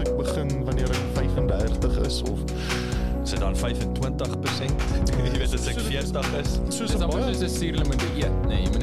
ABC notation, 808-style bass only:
X:1
M:4/4
L:1/16
Q:1/4=136
K:Bm
V:1 name="808-style bass" clef=bass
B,,,2 D,,2 B,,,2 B,,,2 F,, B,,, F,,2 B,,, B,,, B,,,2 | B,,,8- B,,,2 B,,,4 B,,,2- | B,,,6 F,,4 B,,,2 B,,, B,,, B,,2 | B,,,8- B,,,2 B,,,2 z2 B,,,2- |
B,,,2 D,,2 B,,,2 B,,,2 F,, B,,, F,,2 B,,, B,,, B,,,2 |]